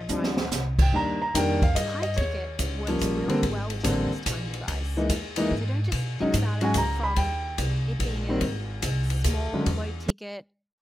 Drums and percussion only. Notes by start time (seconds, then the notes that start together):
0.09 hi-hat pedal
0.24 snare
0.37 snare
0.52 snare, hi-hat pedal
0.79 kick, crash
0.93 kick
1.34 kick, hi-hat pedal, ride
1.62 kick, ride
1.76 kick, hi-hat pedal, ride
2.03 ride
2.17 kick, ride
2.59 kick, hi-hat pedal, ride
2.87 ride
3.01 kick, hi-hat pedal, ride
3.29 ride
3.43 kick, ride
3.70 ride
3.84 kick, hi-hat pedal, ride
4.26 kick, hi-hat pedal, ride
4.54 ride
4.68 kick, ride
5.09 kick, hi-hat pedal, ride
5.36 ride
5.51 kick
5.92 kick, ride
6.34 kick, hi-hat pedal, ride
6.61 ride
6.74 kick, hi-hat pedal, ride
7.16 kick, ride
7.58 kick, hi-hat pedal, ride
8.00 kick, ride
8.41 kick, ride
8.82 kick, hi-hat pedal, ride
9.10 ride
9.24 kick, hi-hat pedal, ride
9.66 kick, ride